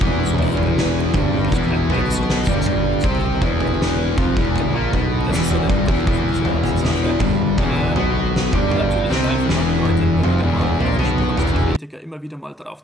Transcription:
0.01 picked electric bass E1, distorted electric guitar E2 E3, kick, floor tom
0.38 mid tom
0.57 floor tom
0.78 snare
1.14 picked electric bass G1, distorted electric guitar G2 G3, kick, floor tom, mid tom
1.52 picked electric bass E1, distorted electric guitar E2 E3, kick, floor tom
1.89 picked electric bass B1, distorted electric guitar B2 B3, floor tom, mid tom
2.30 snare
2.47 picked electric bass G1, distorted electric guitar G2 G3, kick, mid tom
2.66 floor tom
3.04 picked electric bass C2, distorted electric guitar C3 C4, kick, floor tom
3.42 picked electric bass E1, distorted electric guitar E2 E3, kick, mid tom
3.60 floor tom
3.82 snare
4.17 picked electric bass F1, distorted electric guitar F2 F3, kick, floor tom, mid tom
4.37 picked electric bass E1, distorted electric guitar E2 E3, kick
4.56 floor tom
4.73 picked electric bass A#1, distorted electric guitar A#2 A#3
4.93 picked electric bass B1, distorted electric guitar B2 B3, kick, floor tom, mid tom
5.31 picked electric bass E1, distorted electric guitar E2 E3, snare
5.51 mid tom
5.69 picked electric bass G1, distorted electric guitar G2 G3, kick, floor tom
5.88 picked electric bass E1, distorted electric guitar E2 E3, kick
6.07 picked electric bass E1, distorted electric guitar E2 E3, kick, floor tom
6.45 mid tom
6.64 floor tom
6.85 snare
7.20 picked electric bass G1, distorted electric guitar G2 G3, kick, floor tom, mid tom
7.58 picked electric bass E1, distorted electric guitar E2 E3, kick, floor tom
7.96 picked electric bass B1, distorted electric guitar B2 B3, floor tom, mid tom
8.36 snare
8.53 picked electric bass G1, distorted electric guitar G2 G3, kick, mid tom
8.72 floor tom
9.10 picked electric bass C2, distorted electric guitar C3 C4, snare
9.47 picked electric bass E1, distorted electric guitar E2 E3, snare
9.85 high tom
10.23 picked electric bass F1, distorted electric guitar F2 F3, high tom
10.42 picked electric bass E1, distorted electric guitar E2 E3
10.61 mid tom
10.79 picked electric bass A#1, distorted electric guitar A#2 A#3, mid tom
10.98 picked electric bass B1, distorted electric guitar B2 B3, mid tom
11.18 mid tom
11.37 picked electric bass E1, distorted electric guitar E2 E3, mid tom
11.56 floor tom

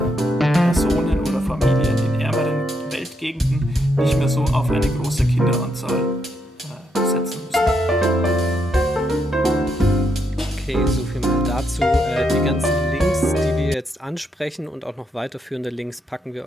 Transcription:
0.05 upright bass A#2
0.18 upright bass B2, grand piano A3 D4 G4 B4, closed hi-hat
0.40 upright bass D3
0.54 upright bass F3, closed hi-hat
0.76 grand piano A3 D4 G4 B4, upright bass A3
0.90 upright bass B3, closed hi-hat
1.12 upright bass G#3
1.25 upright bass G3, closed hi-hat
1.47 upright bass D#3
1.61 upright bass C3, grand piano C4 F4 A#4 D5, closed hi-hat
1.83 upright bass A2, closed hi-hat
1.97 closed hi-hat
2.32 grand piano C4 F4 A#4 D5, closed hi-hat
2.68 closed hi-hat
2.91 closed hi-hat
3.05 closed hi-hat
3.40 upright bass C3, closed hi-hat
3.61 upright bass A#2
3.75 upright bass C#3, closed hi-hat
3.97 grand piano A#3 D#4 G#4 C#5
4.11 upright bass C3, closed hi-hat
4.46 upright bass B2, closed hi-hat
4.68 upright bass A2, grand piano A3 D4 G4 B4
4.82 upright bass D3, closed hi-hat
5.04 closed hi-hat
5.17 upright bass B2, closed hi-hat
5.39 grand piano G3 C4 F4 A#4
5.53 closed hi-hat
5.87 grand piano G3 C4 F4 A#4, closed hi-hat
6.24 closed hi-hat
6.59 closed hi-hat
6.95 grand piano G3 C4 F4 A4, closed hi-hat
7.31 closed hi-hat
7.54 grand piano A4 F5, closed hi-hat
7.66 upright bass F2, grand piano A4 E5, kick, open hi-hat
7.89 grand piano F4 D5
8.01 grand piano G3 C4 E4 F4 A4 C5, closed hi-hat
8.24 grand piano F4 D5, open hi-hat
8.38 open hi-hat
8.74 upright bass D2, grand piano F#4 C5, kick, open hi-hat
8.96 grand piano C4 A4
9.09 grand piano D4 A#4, open hi-hat
9.33 grand piano E4 C5
9.44 grand piano E3 A3 D4 F#4, closed hi-hat
9.67 muted upright bass stroke, open hi-hat
9.79 upright bass G1, grand piano D3 G3 C4 F4, kick, open hi-hat
10.16 closed hi-hat
10.38 snare, open hi-hat
10.51 open hi-hat
10.73 upright bass A1, grand piano D3 G3 C4 G#4
10.86 upright bass A#1, kick, open hi-hat
11.23 grand piano D3 G3 C4 F4, closed hi-hat
11.45 open hi-hat
11.58 open hi-hat
11.80 upright bass E2, grand piano A#4 F5
11.93 upright bass D#2, kick, open hi-hat
12.16 grand piano G4 D#5
12.29 grand piano D3 G3 C4 F4, closed hi-hat
12.64 grand piano F4 D5, open hi-hat
13.00 upright bass D#2, grand piano F4 C#5, kick, open hi-hat
13.23 grand piano F3 A#3 D#4 G4
13.35 grand piano G4 D#5, open hi-hat

